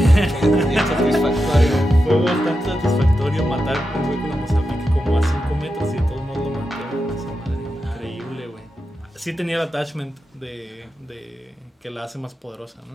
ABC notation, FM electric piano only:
X:1
M:4/4
L:1/16
Q:1/4=81
K:G#dor
V:1 name="FM electric piano"
z2 [F,B,DG]3 [F,B,DG]3 [F,B,DG]3 [F,B,DG]4 [F,B,DG] | z2 [F,B,DG]3 [F,B,DG]3 [F,B,DG]3 [F,B,DG]4 [F,B,DG] | z2 [E,A,CG]3 [E,A,CG]3 [E,A,CG]3 [E,A,CG]4 [E,A,CG] | z2 [E,A,CG]3 [E,A,CG]3 [E,A,CG]3 [E,A,CG]4 [E,A,CG] |]